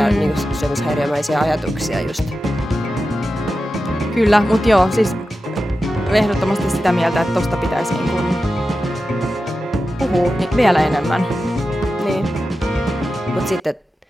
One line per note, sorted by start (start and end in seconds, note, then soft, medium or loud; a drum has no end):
0.09 0.23 G#2 loud
0.09 0.27 F3 medium
0.09 1.62 G#4 medium
0.09 kick medium
0.09 closed hi-hat medium
0.09 shekere medium
0.24 0.48 C#2 medium
0.24 0.37 F4 soft
0.24 0.37 G#4 soft
0.24 0.37 C5 soft
0.24 claves medium
0.34 1.10 C#3 medium
0.34 1.10 G#3 medium
0.34 0.53 G#3 medium
0.34 1.10 C4 medium
0.34 0.53 C#4 medium
0.34 0.54 F4 medium
0.34 0.54 G#4 medium
0.34 snare medium
0.34 closed hi-hat soft
0.34 high conga medium
0.34 shekere soft
0.39 0.54 C5 medium
0.51 kick medium
0.51 snare soft
0.51 low conga medium
0.63 kick medium
0.63 closed hi-hat medium
0.63 high conga soft
0.63 shekere medium
0.76 1.00 A#2 medium
0.76 0.88 F4 soft
0.76 0.88 G#4 medium
0.76 0.88 C5 medium
0.76 closed hi-hat soft
0.76 claves medium
0.88 1.05 F3 medium
0.88 1.05 C#4 medium
0.88 1.05 F4 medium
0.88 1.05 G#4 medium
0.88 1.05 C5 medium
0.88 closed hi-hat medium
0.88 low conga medium
0.88 shekere soft
1.04 snare soft
1.14 closed hi-hat medium
1.14 high conga soft
1.14 claves medium
1.14 shekere medium
1.29 1.45 D#3 medium
1.29 1.40 F4 medium
1.29 1.41 G#4 medium
1.29 1.41 C5 medium
1.29 snare soft
1.29 closed hi-hat soft
1.41 1.87 A#1 medium
1.41 1.57 C#4 medium
1.41 1.57 F4 medium
1.41 1.58 C5 medium
1.41 closed hi-hat soft
1.41 high conga loud
1.41 shekere soft
1.56 snare soft
1.66 1.76 C#3 medium
1.66 closed hi-hat medium
1.66 high conga medium
1.66 claves medium
1.66 shekere medium
1.80 1.98 D#3 medium
1.80 1.91 F4 medium
1.80 1.91 G#4 medium
1.80 1.92 C5 medium
1.80 closed hi-hat soft
1.80 high conga medium
1.92 2.05 A#1 medium
1.92 2.09 F4 medium
1.92 2.09 G#4 medium
1.92 2.09 C5 medium
1.92 closed hi-hat medium
1.92 low conga medium
1.92 claves medium
1.92 shekere soft
2.07 snare soft
2.19 2.31 A#1 medium
2.19 2.35 D#3 medium
2.19 kick loud
2.19 closed hi-hat medium
2.19 high conga soft
2.19 shekere medium
2.31 2.43 F4 soft
2.31 2.44 G#4 medium
2.31 2.44 C5 medium
2.31 muted fingered electric bass stroke soft
2.31 claves medium
2.43 2.57 C#2 medium
2.43 3.73 C#3 medium
2.43 2.61 C#3 medium
2.43 3.73 G#3 medium
2.43 3.73 C4 medium
2.43 2.61 C#4 medium
2.43 2.61 F4 medium
2.43 2.61 G#4 medium
2.43 2.61 C5 medium
2.43 snare medium
2.43 closed hi-hat medium
2.43 high conga medium
2.43 shekere soft
2.58 kick medium
2.58 snare soft
2.58 low conga medium
2.70 3.06 A#2 medium
2.70 2.87 F3 medium
2.70 2.88 F5 loud
2.70 kick medium
2.70 closed hi-hat medium
2.70 high conga soft
2.70 shekere medium
2.84 2.96 F4 soft
2.84 2.96 G#4 medium
2.84 2.96 C5 medium
2.84 claves medium
2.88 3.05 D#5 medium
2.96 3.13 D#3 medium
2.96 3.13 C#4 medium
2.96 3.13 F4 medium
2.96 3.13 G#4 medium
2.96 muted clean electric guitar stroke medium
2.96 closed hi-hat medium
2.96 high conga medium
2.96 low conga medium
2.96 shekere soft
3.05 3.22 F5 medium
3.10 3.21 A#2 medium
3.10 closed hi-hat soft
3.22 3.46 A#1 medium
3.22 3.40 E5 medium
3.22 closed hi-hat medium
3.22 high conga soft
3.22 claves medium
3.22 shekere medium
3.36 3.48 F4 soft
3.36 3.48 G#4 medium
3.36 closed hi-hat soft
3.41 3.57 D#5 medium
3.48 3.65 F3 medium
3.48 3.65 C#4 medium
3.48 3.65 F4 medium
3.48 3.65 G#4 medium
3.48 3.65 C5 medium
3.48 snare soft
3.48 closed hi-hat medium
3.48 high conga loud
3.48 shekere soft
3.58 3.75 C#5 medium
3.74 3.98 C#3 soft
3.74 3.91 F3 medium
3.74 3.98 G#3 soft
3.74 3.98 C4 soft
3.74 3.92 D#5 medium
3.74 closed hi-hat medium
3.74 high conga loud
3.74 claves medium
3.74 shekere medium
3.87 4.23 D#2 medium
3.87 4.00 F4 medium
3.87 4.00 G#4 medium
3.87 4.00 C5 medium
3.87 high conga medium
3.93 4.09 C#5 medium
4.00 4.17 G#3 medium
4.00 4.17 C#4 medium
4.00 4.17 F4 medium
4.00 4.17 G#4 medium
4.00 4.17 C5 medium
4.00 snare soft
4.00 closed hi-hat medium
4.00 low conga medium
4.00 claves medium
4.00 shekere soft
4.11 4.27 A#4 medium
4.26 4.39 G#2 medium
4.26 5.01 C#3 medium
4.26 4.43 F3 medium
4.26 5.01 G#3 soft
4.26 5.01 C4 medium
4.26 4.44 C#5 medium
4.26 kick loud
4.26 closed hi-hat medium
4.26 high conga soft
4.26 shekere medium
4.40 4.64 C#2 medium
4.40 4.51 F4 soft
4.40 4.52 G#4 soft
4.40 4.52 C5 medium
4.40 claves medium
4.46 4.62 A#4 medium
4.52 4.69 G#3 medium
4.52 4.69 C#4 soft
4.52 4.69 F4 medium
4.52 4.69 G#4 medium
4.52 4.69 C5 medium
4.52 snare medium
4.52 closed hi-hat soft
4.52 high conga medium
4.52 shekere soft
4.63 5.13 G#4 loud
4.63 kick medium
4.63 low conga medium
4.78 kick medium
4.78 closed hi-hat medium
4.78 high conga soft
4.78 shekere medium
4.92 5.16 A#2 medium
4.92 5.03 F4 soft
4.92 5.04 G#4 soft
4.92 5.04 C5 medium
4.92 closed hi-hat soft
4.92 claves medium
5.04 5.21 F3 medium
5.04 5.21 C#4 medium
5.04 5.21 F4 medium
5.04 5.21 C5 medium
5.04 muted clean electric guitar stroke medium
5.04 closed hi-hat medium
5.04 high conga medium
5.04 low conga medium
5.04 shekere soft
5.30 snare soft
5.30 closed hi-hat medium
5.30 high conga soft
5.30 claves medium
5.30 shekere medium
5.44 5.62 D#3 medium
5.44 5.56 F4 medium
5.44 5.55 G#4 medium
5.44 5.56 C5 medium
5.44 closed hi-hat soft
5.56 6.03 A#1 loud
5.56 5.73 C#4 medium
5.56 5.73 F4 medium
5.56 5.73 G#4 medium
5.56 5.73 C5 medium
5.56 snare soft
5.56 closed hi-hat soft
5.56 high conga loud
5.56 shekere soft
5.70 kick medium
5.82 5.92 C#3 medium
5.82 6.32 F#3 medium
5.82 6.32 F#4 medium
5.82 snare medium
5.82 high conga medium
5.82 claves medium
5.82 shekere medium
5.88 6.41 C#3 medium
5.95 6.14 D#3 medium
5.95 6.08 F4 medium
5.95 6.09 G#4 medium
5.95 6.09 C5 medium
5.95 mid tom medium
5.95 high conga medium
6.07 6.21 A#1 medium
6.07 6.25 C#4 medium
6.07 6.25 F4 medium
6.07 6.26 G#4 medium
6.07 6.26 C5 medium
6.07 mid tom medium
6.07 claves medium
6.07 shekere soft
6.21 snare medium
6.21 low conga medium
6.32 6.47 A#1 medium
6.32 6.52 C#3 medium
6.32 6.83 F3 medium
6.32 6.87 G#3 loud
6.32 6.83 A#3 medium
6.32 6.83 D#4 medium
6.32 6.87 G#4 loud
6.32 6.48 G#4 medium
6.32 6.83 G#4 medium
6.32 6.47 C5 medium
6.32 muted clean electric guitar stroke medium
6.32 kick medium
6.32 crash medium
6.32 shekere medium
6.40 6.89 F3 medium
6.48 6.60 G#4 soft
6.48 6.61 C5 medium
6.48 claves medium
6.59 6.74 C#2 medium
6.59 6.77 C#4 medium
6.59 6.77 F4 medium
6.59 6.78 G#4 medium
6.59 6.78 C5 medium
6.59 snare medium
6.59 closed hi-hat medium
6.59 high conga medium
6.59 shekere soft
6.73 snare medium
6.73 closed hi-hat soft
6.73 low conga medium
6.85 7.23 A#2 medium
6.85 7.04 F3 medium
6.85 7.36 A#3 loud
6.85 7.36 A#4 loud
6.85 closed hi-hat medium
6.85 shekere medium
6.89 7.37 F3 medium
6.99 7.13 G#4 soft
6.99 7.13 C5 soft
6.99 snare soft
6.99 closed hi-hat soft
6.99 claves medium
7.11 7.30 F3 medium
7.11 7.29 C#4 medium
7.11 7.29 F4 medium
7.11 7.30 G#4 medium
7.11 7.30 C5 medium
7.11 open hi-hat medium
7.11 low conga medium
7.11 shekere soft
7.27 7.38 A#2 medium
7.38 7.63 A#1 medium
7.38 7.56 C#3 medium
7.38 8.46 F3 loud
7.38 8.40 A#3 loud
7.38 8.40 A#4 loud
7.38 closed hi-hat medium
7.38 high conga soft
7.38 claves medium
7.38 shekere medium
7.52 7.64 F4 soft
7.52 7.65 C5 medium
7.52 muted clean electric guitar stroke medium
7.52 closed hi-hat soft
7.64 7.82 D#3 medium
7.64 7.81 C#4 medium
7.64 7.81 G#4 medium
7.64 7.82 C5 medium
7.64 muted clean electric guitar stroke medium
7.64 kick medium
7.64 snare soft
7.64 closed hi-hat medium
7.64 high conga loud
7.64 shekere soft
7.78 7.96 F3 medium
7.78 7.97 A#3 medium
7.78 7.97 D#4 medium
7.78 7.97 G#4 medium
7.78 snare soft
7.78 closed hi-hat soft
7.90 8.08 C#3 medium
7.90 closed hi-hat medium
7.90 high conga medium
7.90 claves medium
7.90 shekere medium
8.05 8.40 D#2 medium
8.05 8.17 F4 medium
8.05 8.17 G#4 medium
8.05 8.17 C5 medium
8.05 snare medium
8.05 high conga medium
8.17 8.30 F3 medium
8.17 8.30 A#3 medium
8.17 8.34 C#4 medium
8.17 8.30 D#4 medium
8.17 8.34 F4 medium
8.17 8.30 G#4 loud
8.17 8.34 C5 medium
8.17 muted clean electric guitar stroke medium
8.17 closed hi-hat soft
8.17 low conga medium
8.17 claves medium
8.17 shekere soft
8.30 snare medium
8.30 closed hi-hat soft
8.43 8.56 G#2 medium
8.43 8.60 D#3 medium
8.43 8.85 F3 medium
8.43 8.84 G#3 loud
8.43 8.50 D#4 medium
8.43 8.84 G#4 loud
8.43 8.51 A#4 medium
8.43 kick loud
8.43 closed hi-hat medium
8.43 shekere medium
8.57 8.81 C#2 medium
8.57 8.63 D#4 medium
8.57 8.69 F4 soft
8.57 8.63 G#4 medium
8.57 8.70 G#4 soft
8.57 8.70 C5 soft
8.57 claves medium
8.69 9.00 F3 medium
8.69 9.00 A#3 medium
8.69 8.86 C#4 medium
8.69 9.00 D#4 medium
8.69 8.86 F4 medium
8.69 9.00 G#4 medium
8.69 8.87 G#4 medium
8.69 8.87 C5 medium
8.69 snare medium
8.69 closed hi-hat medium
8.69 high conga medium
8.69 shekere soft
8.83 9.00 C#3 medium
8.83 9.85 C#3 medium
8.83 9.85 F3 medium
8.83 9.85 F4 medium
8.83 snare medium
8.83 low conga medium
8.95 closed hi-hat medium
8.95 high conga soft
8.95 shekere medium
9.09 9.33 A#2 medium
9.09 9.26 C3 medium
9.09 9.23 F4 soft
9.09 9.21 G#4 medium
9.09 9.21 C5 medium
9.09 claves medium
9.21 9.38 G#4 medium
9.21 9.39 C5 medium
9.21 muted clean electric guitar stroke medium
9.21 open hi-hat medium
9.21 low conga medium
9.21 shekere soft
9.35 9.59 F3 medium
9.35 9.59 A#3 medium
9.35 9.59 D#4 medium
9.35 9.60 G#4 medium
9.35 closed hi-hat soft
9.47 9.64 D#3 medium
9.47 closed hi-hat medium
9.47 high conga soft
9.47 claves medium
9.47 shekere loud
9.61 9.72 F4 soft
9.61 9.74 G#4 medium
9.61 9.73 C5 medium
9.73 10.20 A#1 loud
9.73 9.91 C#3 medium
9.73 9.90 C#4 medium
9.73 9.90 F4 medium
9.73 muted clean electric guitar stroke medium
9.73 kick medium
9.73 closed hi-hat medium
9.73 high conga loud
9.73 shekere soft
9.87 10.17 F3 medium
9.87 10.17 A#3 medium
9.87 10.17 D#4 medium
9.87 10.17 G#4 medium
9.87 closed hi-hat soft
9.99 10.49 C#3 medium
9.99 10.49 F#3 medium
9.99 10.49 F#4 medium
9.99 snare soft
9.99 closed hi-hat medium
9.99 high conga medium
9.99 claves medium
9.99 shekere medium
10.13 10.22 C3 medium
10.13 10.25 F4 soft
10.13 10.26 G#4 soft
10.13 10.26 C5 medium
10.13 snare medium
10.13 high conga medium
10.24 10.38 A#1 medium
10.24 10.43 C#3 medium
10.24 10.42 C#4 medium
10.24 10.42 F4 medium
10.24 10.43 G#4 medium
10.24 closed hi-hat soft
10.24 low conga medium
10.24 claves medium
10.24 shekere soft
10.39 snare medium
10.39 closed hi-hat soft
10.51 10.64 A#1 medium
10.51 10.68 C#3 medium
10.51 11.00 F3 medium
10.51 11.01 F3 medium
10.51 11.01 G#3 medium
10.51 11.00 A#3 medium
10.51 11.00 D#4 medium
10.51 11.00 G#4 loud
10.51 11.01 G#4 loud
10.51 kick loud
10.51 closed hi-hat medium
10.51 high conga soft
10.51 shekere medium
10.65 10.77 F4 soft
10.65 10.78 G#4 soft
10.65 10.78 C5 medium
10.65 claves medium
10.77 10.90 C#2 loud
10.77 10.95 C#4 medium
10.77 10.95 F4 medium
10.77 10.95 G#4 medium
10.77 snare medium
10.77 closed hi-hat medium
10.77 high conga medium
10.77 shekere soft
10.91 snare medium
10.91 closed hi-hat soft
10.91 low conga medium
11.03 11.39 A#2 medium
11.03 11.21 F3 medium
11.03 11.53 F3 medium
11.03 11.54 A#3 medium
11.03 11.54 A#4 loud
11.03 closed hi-hat medium
11.03 high conga soft
11.03 shekere medium
11.18 11.29 F4 soft
11.18 11.30 G#4 medium
11.18 11.30 C5 medium
11.18 closed hi-hat soft
11.18 claves medium
11.30 11.47 F3 medium
11.30 11.47 C#4 medium
11.30 11.47 F4 medium
11.30 11.47 G#4 medium
11.30 11.48 C5 medium
11.30 open hi-hat medium
11.30 high conga medium
11.30 low conga medium
11.30 shekere soft
11.44 11.55 A#2 medium
11.44 snare soft
11.55 11.79 A#1 medium
11.55 11.73 C#3 medium
11.55 12.30 F3 medium
11.55 12.31 G#3 loud
11.55 12.31 G#4 loud
11.55 closed hi-hat medium
11.55 high conga soft
11.55 claves medium
11.55 shekere medium
11.70 11.82 F4 soft
11.70 11.82 G#4 soft
11.70 11.83 C5 medium
11.70 closed hi-hat soft
11.82 12.00 D#3 medium
11.82 12.00 F4 medium
11.82 12.00 G#4 medium
11.82 12.00 C5 medium
11.82 kick medium
11.82 snare soft
11.82 closed hi-hat medium
11.82 high conga loud
11.82 shekere soft
11.97 12.14 F3 medium
11.97 12.14 A#3 medium
11.97 12.15 D#4 medium
11.97 12.15 G#4 medium
11.97 snare soft
11.97 closed hi-hat soft
12.09 12.26 C#3 medium
12.09 closed hi-hat medium
12.09 high conga medium
12.09 claves medium
12.09 shekere medium
12.22 12.57 D#2 loud
12.22 12.34 F4 medium
12.22 12.35 G#4 medium
12.22 12.35 C5 medium
12.22 snare medium
12.22 high conga medium
12.34 12.48 F3 medium
12.34 12.48 A#3 medium
12.34 12.52 C#4 medium
12.34 12.48 D#4 medium
12.34 12.52 F4 medium
12.34 12.48 G#4 loud
12.34 12.52 G#4 medium
12.34 12.52 C5 medium
12.34 closed hi-hat medium
12.34 low conga medium
12.34 claves medium
12.34 shekere soft
12.50 snare medium
12.50 closed hi-hat soft
12.61 12.74 G#2 medium
12.61 13.03 F3 loud
12.61 12.99 A#3 loud
12.61 12.69 D#4 medium
12.61 12.69 G#4 medium
12.61 12.99 A#4 loud
12.61 muted clean electric guitar stroke medium
12.61 kick medium
12.61 closed hi-hat medium
12.61 high conga soft
12.61 shekere medium
12.75 12.99 C#2 medium
12.75 12.81 D#4 medium
12.75 12.81 F4 loud
12.75 12.88 F4 soft
12.75 12.88 G#4 soft
12.75 12.88 C5 medium
12.75 kick medium
12.75 claves medium
12.87 13.18 F3 medium
12.87 13.18 A#3 medium
12.87 13.05 C#4 medium
12.87 13.18 D#4 medium
12.87 13.05 F4 medium
12.87 13.18 G#4 medium
12.87 13.05 G#4 medium
12.87 13.05 C5 medium
12.87 snare medium
12.87 closed hi-hat medium
12.87 high conga loud
12.87 shekere soft
13.01 13.18 C#3 medium
13.01 13.60 F3 medium
13.01 13.60 G#3 medium
13.01 13.60 G#4 loud
13.01 snare medium
13.01 low conga medium
13.14 closed hi-hat medium
13.14 high conga soft
13.14 shekere medium
13.26 13.50 A#2 medium
13.26 13.44 C3 medium
13.26 13.40 F4 soft
13.26 13.41 G#4 soft
13.26 13.41 C5 medium
13.26 claves medium
13.39 13.57 C#4 medium
13.39 13.57 F4 medium
13.39 13.58 G#4 medium
13.39 13.58 C5 medium
13.39 closed hi-hat medium
13.39 high conga medium
13.39 low conga medium
13.39 shekere soft
13.54 13.60 F3 medium
13.54 13.60 A#3 medium
13.54 13.60 D#4 medium
13.54 13.60 F4 medium
13.54 closed hi-hat soft